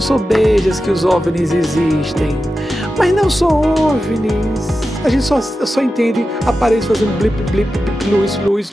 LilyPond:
<<
  \new Staff \with { instrumentName = "Tine electric piano" } { \time 4/4 \key gis \dorian \tempo 4 = 113 << { r2. <eis' cis''>8 <fis' dis''>16 <eis' cis''>16~ | <eis' cis''>16 r2. r8. | r2. <dis' b'>16 <eis' cis''>16 <fis' dis''>16 <dis' b'>16~ | <dis' b'>16 r2. <gis' eis''>16 dis''16 <eis' cis''>16 | } \\ { <dis' fis' ais' cis''>4~ <dis' fis' ais' cis''>16 r16 <dis' fis' ais' cis''>4~ <dis' fis' ais' cis''>16 <dis' fis' ais' cis''>4~ <dis' fis' ais' cis''>16 | <dis' fis' gis' b'>4. <dis' fis' gis' b'>4~ <dis' fis' gis' b'>16 <dis' fis' gis' b'>4~ <dis' fis' gis' b'>16 | <dis' fis' gis' b'>4. <dis' fis' gis' b'>4 r4. | <cis' eis' gis' b'>4.~ <cis' eis' gis' b'>16 r8. <cis' eis' gis' b'>4 r8 | } >> }
  \new Staff \with { instrumentName = "Clean electric guitar" } { \time 4/4 \key gis \dorian <ais cis' fis' ais'>16 r8 <ais cis' fis' ais'>16 r16 <ais cis' fis' ais'>16 r8 <ais cis' fis' ais'>16 r8 <ais cis' fis' ais'>16 r16 <ais cis' fis' ais'>16 <ais cis' fis' ais'>16 r16 | <fis b dis' gis'>16 r8 <fis b dis' gis'>16 r16 <fis b dis' gis'>16 r8 <fis b dis' gis'>16 r8 <fis b dis' gis'>16 r16 <fis b dis' gis'>16 <fis b dis' gis'>16 r16 | <fis b dis' gis'>16 r8 <fis b dis' gis'>16 r16 <fis b dis' gis'>16 r8 <fis b dis' gis'>16 r8 <fis b dis' gis'>16 r8 <fis b dis' gis'>16 <fis b dis' gis'>16 | <eis b cis' gis'>16 r8 <eis b cis' gis'>16 r16 <eis b cis' gis'>16 r8 <eis b cis' gis'>16 r8 <eis b cis' gis'>16 r16 <eis b cis' gis'>16 <eis b cis' gis'>16 r16 | }
  \new Staff \with { instrumentName = "String machine" } { \time 4/4 \key gis \dorian r1 | r1 | r1 | <cis gis b eis'>1 | }
  \new Staff \with { instrumentName = "Fretless electric bass" } { \clef bass \time 4/4 \key gis \dorian fis,,8 fis,,8 fis,,8 fis,,8 fis,,8 fis,,8 fis,,8 g,,8 | gis,,8 gis,,8 gis,,8 gis,,8 gis,,8 gis,,8 gis,,8 g,,8 | gis,,8 gis,,8 gis,,8 gis,,8 r2 | fis,,8 r16 fis,,16 fis,,8 gis,,8 fis,,8 fis,,8 fis,,8 fis,,8 | }
  \new DrumStaff \with { instrumentName = "Drums" } \drummode { \time 4/4 hh16 hh16 hh16 <hh bd>16 <hh sn>16 hh16 hh16 hh16 hh16 hh16 hh16 hh16 <hh sn>16 hh16 hh16 hh16 | <hh bd>16 hh16 hh16 hh16 <hh sn>16 hh16 hh16 hh16 <hh bd>16 hh16 <hh bd>16 hh16 <hh sn>16 hh16 hh16 hh16 | <hh bd>16 hh16 hh16 <hh bd>16 <hh sn>16 hh16 <hh bd>16 hh16 r4 r4 | <cymc hh bd>8 hh8 <hh sn>8 <hh bd>8 <hh bd>8 <hh bd>8 <hh sn>8 hh8 | }
>>